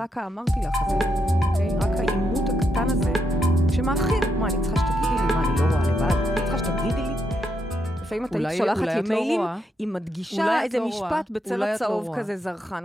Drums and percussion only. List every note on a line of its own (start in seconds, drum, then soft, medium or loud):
0.47 kick loud
0.47 cabasa soft
0.62 cabasa soft
0.74 cabasa medium
0.74 low woodblock medium
0.89 cabasa soft
1.01 cross-stick medium
1.01 cabasa soft
1.16 cabasa soft
1.28 cabasa medium
1.42 kick medium
1.42 cabasa soft
1.42 low woodblock medium
1.55 cabasa soft
1.69 cabasa soft
1.81 kick loud
1.81 cabasa medium
1.96 cabasa soft
2.08 cross-stick loud
2.08 cabasa soft
2.08 low woodblock medium
2.36 cabasa medium
2.50 cabasa soft
2.62 kick loud
2.62 cabasa soft
2.75 cabasa soft
2.75 low woodblock medium
2.89 cabasa medium
3.02 kick loud
3.02 cabasa soft
3.15 cross-stick loud
3.15 cabasa soft
3.30 cabasa soft
3.42 cabasa medium
3.42 low woodblock medium
3.57 cabasa soft
3.69 kick medium
3.69 cabasa soft
3.84 cabasa soft
3.96 cabasa medium
4.10 kick loud
4.10 cabasa soft
4.10 low woodblock medium
4.22 cross-stick loud
4.22 cabasa soft
4.50 cabasa medium
4.64 cabasa soft
4.76 kick loud
4.76 cabasa soft
4.76 low woodblock medium
4.91 cabasa soft
5.04 cabasa medium
5.18 cabasa soft
5.29 cross-stick medium
5.29 cabasa soft
5.44 cabasa soft
5.44 low woodblock medium
5.57 cabasa medium
5.70 kick medium
5.70 cabasa soft
5.84 cabasa soft
5.98 cabasa soft
6.10 kick loud
6.10 cabasa medium
6.10 low woodblock medium
6.25 cabasa soft
6.37 cross-stick loud
6.37 cabasa soft
6.64 cabasa medium
6.78 cabasa soft
6.78 low woodblock medium
6.90 kick loud
6.90 cabasa soft
7.05 cabasa soft
7.18 cabasa medium
7.31 kick loud
7.31 cabasa soft
7.43 cross-stick loud
7.43 cabasa soft
7.43 low woodblock medium
7.59 cabasa soft
7.71 cabasa medium
7.85 cabasa soft
7.97 kick medium
7.97 cabasa soft
8.11 cabasa soft
8.11 low woodblock medium
8.25 cabasa medium
8.38 kick loud
8.38 cabasa soft
8.51 cross-stick loud
8.51 cabasa soft
8.77 cabasa medium
8.77 low woodblock medium
8.93 cabasa soft